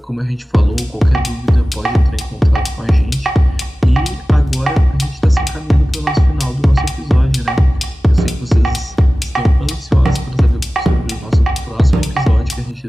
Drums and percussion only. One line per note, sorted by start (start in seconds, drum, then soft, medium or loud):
0.55 kick loud
0.78 closed hi-hat medium
1.01 kick loud
1.15 low woodblock medium
1.25 closed hi-hat medium
1.48 kick loud
1.72 closed hi-hat medium
1.85 low woodblock medium
1.95 kick loud
2.19 closed hi-hat medium
2.42 kick loud
2.55 low woodblock medium
2.65 closed hi-hat medium
2.89 kick loud
3.12 closed hi-hat medium
3.26 low woodblock medium
3.36 kick loud
3.59 closed hi-hat medium
3.83 kick loud
3.96 low woodblock medium
4.06 closed hi-hat medium
4.30 kick loud
4.53 closed hi-hat loud
4.66 low woodblock medium
4.76 kick loud
5.00 closed hi-hat medium
5.23 kick loud
5.37 low woodblock medium
5.47 closed hi-hat loud
5.70 kick loud
5.94 closed hi-hat medium
6.07 low woodblock medium
6.17 kick loud
6.41 closed hi-hat medium
6.64 kick loud
6.77 low woodblock medium
6.87 closed hi-hat medium
7.11 kick loud
7.34 closed hi-hat loud
7.48 low woodblock medium
7.58 kick loud
7.81 closed hi-hat medium
8.05 kick loud
8.18 low conga medium
8.28 closed hi-hat medium
8.51 kick loud
8.65 low woodblock medium
8.75 closed hi-hat medium
8.98 kick loud
9.22 closed hi-hat medium
9.35 low woodblock medium
9.45 kick loud
9.69 closed hi-hat medium
9.92 kick loud
10.06 low conga medium
10.06 low woodblock medium
10.16 closed hi-hat medium
10.39 kick loud
10.62 closed hi-hat medium
10.76 low woodblock medium
10.86 kick loud
10.86 low conga medium
11.09 closed hi-hat medium
11.33 kick loud
11.46 low woodblock medium
11.56 closed hi-hat medium
11.80 kick loud
11.93 low conga medium
12.03 closed hi-hat medium
12.17 low woodblock medium
12.27 kick loud
12.50 closed hi-hat medium